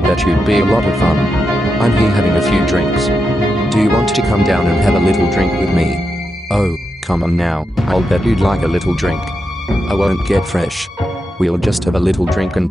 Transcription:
0.02 C2 D#3 G#3 C#4 F4 D#5 F6 C7
0.35 C2 G#3 D#4
0.51 C2 G#3 F4
0.67 C2 G#3 F4 F#6
0.84 C2 G#3 D#4
0.99 C2 G#3 F4
1.16 C2 G#3 F4
1.32 C2 G#3 D#4
1.48 C2 G#3 F4
1.64 C2 G#3 F4
1.80 C2 G#3 D#4
1.96 C2 G#3 F4
2.29 C2 G#3 D#4
2.44 C2 G#3 F4
2.60 C2 G#3 F4
2.76 C2 G#3 D#4
2.92 C2 G#3 F4
3.08 C2 G#3 F4
3.24 C2 G#3 D#4
3.40 C2 G#3 F4
3.57 C2 G#3 F4
3.73 C2 G#3 D#4
3.89 C2 F3 G#3 C4 G4 G#4 F5 C7 C#7
4.23 C2 G#3 G4
4.38 C2 G#3 G#4
4.54 C2 G#3 G#4
4.71 C2 G#3 G4
4.87 C2 G#3 G#4
5.02 C2 G#3 G#4
5.19 C2 G#3 G4
5.35 C2 G#3 G#4
5.51 C2 G#3 G#4
5.67 C2 G#3 G4
6.06 D7
7.77 A#1 A#2 C#6, taiko, impact
8.10 taiko low-mid
8.26 taiko
8.41 C#4 A#4 F5 D6, taiko low-mid
9.05 C#4 A#4 F5, taiko low-mid
9.71 A#1 A#2, taiko
10.03 taiko low-mid
10.19 taiko
10.35 C#4 A#4 F5, taiko low-mid
10.57 C#6
10.99 C#4 A#4 F5, taiko low-mid
11.64 A#1 A#2, taiko
11.97 taiko low-mid
12.13 taiko
12.28 C#4 F#4 D#5, taiko low-mid

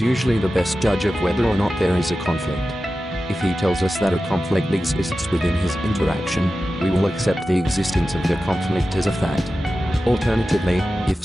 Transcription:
Already playing: F#3 A3 C#4 A4 C#5
0.01 F#3
0.30 A3
0.58 F#3 A4
0.85 B3 D#4 G#4 B4
1.13 D#4 G#4
1.43 B3 F#4
1.70 D#4 G#4
1.99 B3
2.26 B3 D#5
2.57 B3
2.84 B3 E5
3.11 E3 B3 E4 G#4
3.40 B3 F#5
3.68 E3 F#5
3.95 E4 E5
4.26 B3
4.53 E3
4.83 B3
5.11 E3 A3 C#4 A4 C#5
5.40 E3 D#5
5.66 B3 C#5
5.96 E3
6.00 B4
6.24 C#4 C#5
6.52 B3
6.81 E3 E5
7.10 B3
7.37 E3 F#5
7.65 F#1 A2 C#3 F#3 A3 C#4 F#4 A4, kick, closed hi-hat
7.94 F#1 A3 G#5, kick, closed hi-hat
8.22 E2 F#3 G#5, snare, closed hi-hat, tambourine
8.50 F#2 C#4 F#5, closed hi-hat
8.79 F#1 A3, kick, closed hi-hat
9.06 A1 F#3 E5, closed hi-hat
9.35 F#1 A3, snare, closed hi-hat, tambourine
9.65 A1 F#3 F#5, closed hi-hat
9.92 G#1 B2 D#3 G#3 B3 D#4 G#4, kick, closed hi-hat
10.22 G#1 D#4 G#5, kick, closed hi-hat
10.50 F#2 B3 G#5, snare, closed hi-hat, tambourine
10.78 G#2 D#4 F#5, closed hi-hat
11.07 G#1, kick, closed hi-hat

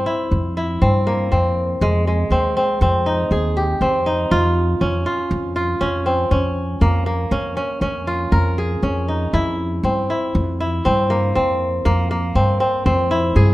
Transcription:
Already playing: C4
0.06 E4
0.31 F2
0.57 E4
0.82 G2 C4
1.07 A#3
1.32 F2 C4
1.81 F2 G#3
2.07 G#3
2.30 D#2 C4
2.57 C4
2.81 F2 C4
3.06 D#4
3.31 D#2 G#4
3.57 G4
3.81 F2 C4
4.06 D#4
4.31 F2 F4
4.81 F2 C#4
5.06 F4
5.31 F2
5.56 F4
5.81 F2 C#4
6.06 C4
6.31 F2 C#4
6.81 F2 A#3
7.06 A#3
7.31 F2 C#4
7.57 C#4
7.81 F2 C#4
8.07 F4
8.32 F2 A#4
8.58 G#4
8.83 F2 C#4
9.08 D#4
9.33 F2 E4
9.83 G2 C4
10.10 E4
10.35 F2
10.60 E4
10.85 G2 C4
11.10 A#3
11.35 F2 C4
11.85 F2 A#3
12.11 A#3
12.35 G2 C4
12.60 C4
12.86 F2 C4
13.11 E4
13.36 G2 G#4

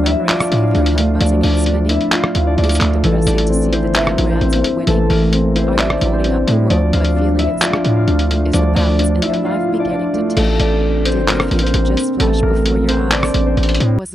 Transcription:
Already playing: D2 F3 A#3 C4 D4 F4 C5 D5 F5
0.06 E4 E5, closed hi-hat
0.29 D4 F4 D5, clap, closed hi-hat
0.40 cross-stick
0.52 A2, closed hi-hat
0.63 F4 F5
0.75 D2 D4, closed hi-hat
0.86 closed hi-hat
0.98 A3, closed hi-hat
1.21 D2 F3 D4 D5, closed hi-hat
1.43 D2 D4 D5, open hi-hat
1.66 D4, closed hi-hat
1.89 E4 E5, closed hi-hat
2.01 closed hi-hat
2.12 F4 F5, clap, closed hi-hat
2.24 cross-stick
2.35 D2 E4, closed hi-hat
2.47 D4 D5
2.58 D2 D4 D5, closed hi-hat
2.64 closed hi-hat
2.69 closed hi-hat
2.75 closed hi-hat
2.81 D2 A3, clap, closed hi-hat
3.04 A1 E3 A3 A4, closed hi-hat
3.27 A1 D4 D5, closed hi-hat
3.38 closed hi-hat
3.50 C4
3.73 C4 E4 C5, closed hi-hat
3.84 G1
3.95 A#3 A#4 E5, clap, closed hi-hat
4.07 cross-stick
4.18 A1 E4, closed hi-hat
4.30 C4 C5
4.41 A1 C4, closed hi-hat
4.53 closed hi-hat
4.64 closed hi-hat
4.87 A1 E3 A3 A4, closed hi-hat
5.10 A1 A#3 A#4, open hi-hat
5.33 C4, closed hi-hat
5.56 C4 E4 C5, closed hi-hat
5.79 D4 D5 E5, clap, closed hi-hat
5.90 cross-stick
6.01 A1 E4, closed hi-hat
6.13 C4 C5
6.24 C4, closed hi-hat
6.47 A2 A3, closed hi-hat
6.70 D2 F3 D4 D5, closed hi-hat
6.93 D2 F4 F5, closed hi-hat
7.05 closed hi-hat
7.16 D4
7.39 E4 E5, closed hi-hat
7.62 D4 F4 D5, clap, closed hi-hat
7.73 cross-stick
7.85 A2, closed hi-hat
7.96 F4 F5
8.08 D2 D4, closed hi-hat
8.19 closed hi-hat
8.31 A3, closed hi-hat
8.53 D2 F3 D4 D5, closed hi-hat
8.76 D2 D4 D5, open hi-hat
8.99 D4, closed hi-hat
9.22 E4 E5, closed hi-hat
9.34 closed hi-hat
9.45 F4 F5
9.68 E4
9.80 D4 D5
9.91 D4 D5
10.14 A3
10.37 A1 A3 C4 A4, closed hi-hat, crash
10.60 A1 D4 D5, closed hi-hat
11.05 C4 C5, closed hi-hat
11.17 G1
11.28 A#3 A#4, clap, closed hi-hat
11.40 cross-stick
11.51 A1, closed hi-hat
11.59 closed hi-hat
11.63 C4 C5, closed hi-hat
11.74 A1, closed hi-hat
11.97 closed hi-hat
12.20 A1 A3 A4, closed hi-hat
12.43 A1 A#3 A#4
12.66 closed hi-hat
12.89 C4 C5, closed hi-hat
13.11 D4 D5, clap, closed hi-hat
13.23 cross-stick
13.34 A1, closed hi-hat
13.46 C4 C5
13.57 A1, closed hi-hat
13.63 closed hi-hat
13.69 closed hi-hat
13.74 closed hi-hat
13.80 A2, closed hi-hat

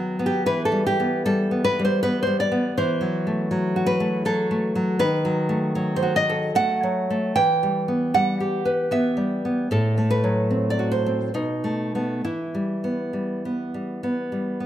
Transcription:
Already playing: D#3 F#3 B3 F#4
0.19 B3
0.26 G4
0.46 E3 B4
0.65 A4
0.72 G3
0.87 G4
1.00 B3
1.25 G3 A4
1.51 B3
1.64 B4
1.79 G3
1.85 C5
2.03 B3 B4
2.23 C5
2.27 G3
2.40 D5
2.52 B3
2.78 E3 C5
3.01 F#3
3.27 A3
3.51 F#3
3.76 F#4
3.86 B4
4.00 A3
4.25 F#3 A4
4.51 A3
4.75 F#3
4.99 D#3 B4
5.25 F#3
5.49 A3
5.75 F#3
5.96 C5
6.03 F#4
6.16 D#5
6.29 A4
6.55 A3 F#5
6.83 F#3
7.10 A3
7.35 E3 G5
7.63 G3
7.88 B3
8.14 G3 F#5
8.40 G4
8.65 B4
8.91 B3 E5
9.17 G3
9.45 B3
9.71 A2 A4
9.98 A3
10.10 B4
10.24 F#3
10.50 C4
10.70 D5
10.79 F#4
10.91 C5
11.06 C4
11.34 B2 D#4
11.64 A3
11.95 A3 B3
12.24 E3 E4
12.55 G3
12.84 B3
13.13 G3
13.45 B3
13.74 G3
14.03 B3
14.32 G3
14.60 B3

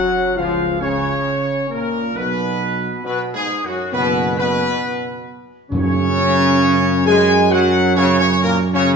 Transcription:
Already playing: F#3 F#4 F#5
0.35 C#2 F3 F4 F5
0.80 C#3 C#4 C#5
1.70 A#2 A#3 A#4
2.14 B1 B2 B3 B4
3.04 B2 B3 B4
3.34 G#2 G#3 G#4
3.64 F#2 F#3 F#4
3.92 F#1 B2 B3 B4
4.37 B2 B3 B4
5.70 F#2 C#3 C#4 C#5
7.06 G#3 G#4 G#5
7.50 F#3 F#4 F#5
7.96 C#3 C#4 C#5
8.19 C#3 C#4 C#5
8.42 A#2 A#3 A#4
8.74 C#3 C#4 C#5

